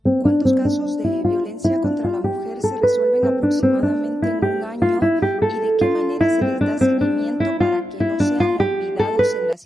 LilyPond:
\new Staff \with { instrumentName = "Nylon-string guitar" } { \time 4/4 \key d \dorian \tempo 4 = 151 c'8 d'8 c'8 d'4 e'8 f'8 r8 | e'8 d'8 f'8 g'4 a'8 b'4 | c'8 d'8 c'8 d'4 e'8 g'8 r8 | f'8 e'8 g'8 a'4 f'4 e'8 |
c'8 d'8 c'8 d'4 e'8 f'8 r8 | e'8 d'8 f'8 g'4 a'8 b'4 | }